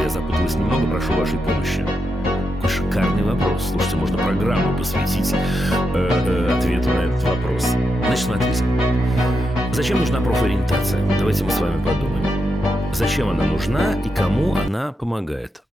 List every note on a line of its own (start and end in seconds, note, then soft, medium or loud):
0.00 1.50 D#1 medium
0.00 0.17 D#2 medium
0.00 0.19 D#2 medium
0.00 1.44 F#3 medium
0.00 1.44 D#4 medium
0.00 1.44 F#4 medium
0.00 1.44 A#4 medium
0.31 1.34 D#2 medium
0.31 0.55 D#2 medium
0.31 1.34 D#2 medium
0.31 0.40 A#3 medium
0.31 0.39 F#4 soft
0.31 0.41 D#5 soft
0.70 0.94 D#3 medium
0.70 0.79 A#3 soft
0.70 0.78 F#4 soft
0.70 0.79 D#5 soft
1.09 1.32 D#2 medium
1.09 1.23 D#3 medium
1.09 1.23 F#3 medium
1.09 1.17 A#3 soft
1.09 1.23 A#3 medium
1.09 1.17 F#4 medium
1.09 1.23 F#4 medium
1.09 1.18 D#5 soft
1.47 2.50 F#1 medium
1.47 6.11 F#1 medium
1.47 1.71 F#2 medium
1.47 2.50 F#2 medium
1.47 6.06 F#3 medium
1.47 1.55 A#3 medium
1.47 6.10 C#4 medium
1.47 1.55 F#4 medium
1.47 6.06 F#4 medium
1.47 6.06 A#4 medium
1.47 1.56 C#5 medium
1.86 2.10 F#3 medium
1.86 1.94 A#3 medium
1.86 1.94 F#4 medium
1.86 1.95 C#5 soft
2.24 2.48 F#2 medium
2.24 2.38 C#3 medium
2.24 2.38 F#3 medium
2.24 2.38 A#3 medium
2.24 2.33 A#3 medium
2.24 2.32 F#4 soft
2.24 2.38 F#4 medium
2.24 2.33 C#5 soft
2.63 3.65 F#1 medium
2.63 2.87 F#2 medium
2.63 3.66 F#2 medium
2.63 2.71 A#3 medium
2.63 2.71 F#4 medium
2.63 2.72 C#5 medium
3.01 3.25 F#3 medium
3.01 3.09 A#3 medium
3.01 3.11 F#4 soft
3.01 3.10 C#5 medium
3.40 3.64 F#2 medium
3.40 3.54 C#3 medium
3.40 3.54 F#3 medium
3.40 3.49 A#3 medium
3.40 3.54 A#3 medium
3.40 3.48 F#4 medium
3.40 3.54 F#4 medium
3.40 3.49 C#5 soft
3.79 4.81 F#1 medium
3.79 4.81 F#2 medium
3.79 4.02 F#2 medium
3.79 3.87 A#3 medium
3.79 3.88 F#4 medium
3.79 3.87 C#5 medium
4.17 4.41 F#3 medium
4.17 4.26 A#3 medium
4.17 4.26 F#4 medium
4.17 4.25 C#5 medium
4.56 4.79 F#2 medium
4.56 4.70 C#3 medium
4.56 4.70 F#3 medium
4.56 4.64 A#3 medium
4.56 4.70 A#3 medium
4.56 4.70 F#4 medium
4.56 4.64 F#4 medium
4.56 4.64 C#5 medium
4.94 5.96 F#1 medium
4.94 5.96 F#2 medium
4.94 5.18 F#2 loud
4.94 5.02 A#3 medium
4.94 5.03 F#4 medium
4.94 5.02 C#5 medium
5.33 5.56 F#3 medium
5.33 5.41 A#3 medium
5.33 5.42 F#4 medium
5.33 5.41 C#5 medium
5.71 5.95 F#2 medium
5.71 5.85 C#3 medium
5.71 5.85 F#3 medium
5.71 5.85 A#3 medium
5.71 5.79 A#3 medium
5.71 5.85 F#4 medium
5.71 5.80 F#4 medium
5.71 5.80 C#5 medium
6.09 7.11 B1 medium
6.09 10.72 B1 medium
6.09 7.12 B1 medium
6.09 7.11 B2 medium
6.09 6.33 B2 medium
6.09 10.67 F#3 medium
6.09 6.17 B3 medium
6.09 10.71 D#4 medium
6.09 6.18 F#4 medium
6.09 10.67 F#4 medium
6.09 10.71 B4 medium
6.09 6.19 D#5 medium
6.48 6.56 B3 medium
6.48 6.71 B3 medium
6.48 6.57 F#4 medium
6.48 6.57 D#5 medium
6.87 7.10 B2 medium
6.87 7.00 D#3 medium
6.87 7.01 F#3 medium
6.87 6.95 B3 medium
6.87 7.01 B3 medium
6.87 6.95 F#4 medium
6.87 7.01 F#4 medium
6.87 6.96 D#5 medium
7.25 8.27 B1 medium
7.25 8.27 B2 medium
7.25 7.48 B2 medium
7.25 7.33 B3 medium
7.25 7.33 F#4 medium
7.25 7.34 D#5 medium
7.63 7.71 B3 medium
7.63 7.86 B3 medium
7.63 7.72 F#4 medium
7.63 7.72 D#5 medium
8.02 8.25 B2 medium
8.02 8.15 D#3 medium
8.02 8.15 F#3 medium
8.02 8.15 B3 medium
8.02 8.10 B3 medium
8.02 8.15 F#4 medium
8.02 8.11 F#4 medium
8.02 8.11 D#5 medium
8.40 9.42 B1 medium
8.40 8.63 B2 medium
8.40 9.42 B2 medium
8.40 8.48 B3 medium
8.40 8.49 F#4 medium
8.40 8.49 D#5 medium
8.79 8.87 B3 medium
8.79 9.02 B3 medium
8.79 8.87 F#4 medium
8.79 8.87 D#5 medium
9.17 9.40 B2 medium
9.17 9.31 D#3 medium
9.17 9.31 F#3 medium
9.17 9.25 B3 medium
9.17 9.31 B3 medium
9.17 9.30 F#4 medium
9.17 9.25 F#4 medium
9.17 9.26 D#5 medium
9.55 10.57 B1 medium
9.55 10.58 B1 medium
9.55 10.57 B2 medium
9.55 9.79 B2 medium
9.55 9.64 B3 medium
9.55 9.64 F#4 medium
9.55 9.64 D#5 medium
9.93 10.01 B3 medium
9.93 10.17 B3 medium
9.93 10.02 F#4 medium
9.93 10.02 D#5 medium
10.32 10.56 B2 medium
10.32 10.46 D#3 medium
10.32 10.46 F#3 medium
10.32 10.40 B3 medium
10.32 10.46 B3 medium
10.32 10.46 F#4 medium
10.32 10.42 F#4 medium
10.32 10.41 D#5 soft
10.71 11.73 G1 medium
10.71 14.68 G1 medium
10.71 10.94 G2 medium
10.71 11.73 G2 medium
10.71 14.68 D3 medium
10.71 10.79 A#3 medium
10.71 14.68 D4 medium
10.71 14.68 G4 medium
10.71 10.80 G4 medium
10.71 14.68 A#4 medium
10.71 10.79 D5 medium
11.09 11.33 G3 medium
11.09 11.18 A#3 soft
11.09 11.19 G4 medium
11.09 11.18 D5 soft
11.47 11.71 G2 medium
11.47 11.61 D3 medium
11.47 11.61 G3 medium
11.47 11.56 A#3 medium
11.47 11.62 A#3 medium
11.47 11.62 D4 medium
11.47 11.56 G4 soft
11.47 11.56 D5 medium
11.86 12.88 G1 medium
11.86 12.10 G2 medium
11.86 12.88 G2 medium
11.86 11.94 A#3 medium
11.86 11.95 G4 medium
11.86 11.95 D5 soft
12.24 12.48 G3 medium
12.24 12.32 A#3 soft
12.24 12.33 G4 soft
12.24 12.33 D5 soft
12.63 12.86 G2 medium
12.63 12.77 D3 medium
12.63 12.77 G3 medium
12.63 12.71 A#3 soft
12.63 12.77 A#3 soft
12.63 12.77 D4 medium
12.63 12.71 G4 soft
12.63 12.72 D5 soft
13.02 14.04 G1 medium
13.02 14.04 G2 medium
13.02 13.25 G2 medium
13.02 13.10 A#3 medium
13.02 13.10 G4 soft
13.02 13.10 D5 medium
13.40 13.63 G3 medium
13.40 13.48 A#3 soft
13.40 13.48 G4 soft
13.40 13.48 D5 soft
13.78 14.02 G2 medium
13.78 13.93 D3 medium
13.78 13.93 G3 soft
13.78 13.92 A#3 soft
13.78 13.87 A#3 soft
13.78 13.92 D4 soft
13.78 13.86 G4 soft
13.78 13.87 D5 soft
14.17 14.68 G1 medium
14.17 14.68 G2 medium
14.17 14.40 G2 medium
14.17 14.26 A#3 soft
14.17 14.25 G4 soft
14.17 14.25 D5 soft
14.55 14.68 G3 medium
14.55 14.64 A#3 soft
14.55 14.63 G4 soft
14.55 14.64 D5 soft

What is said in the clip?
Я запуталась немного, прошу вашей помощи. Какой шикарный вопрос. Слушайте, можно программу посвятить э, э, ответу на этот вопрос. Значит, смотрите. Зачем нужна профориентация? Давайте мы с вами подумаем. Зачем она нужна и кому она помогает?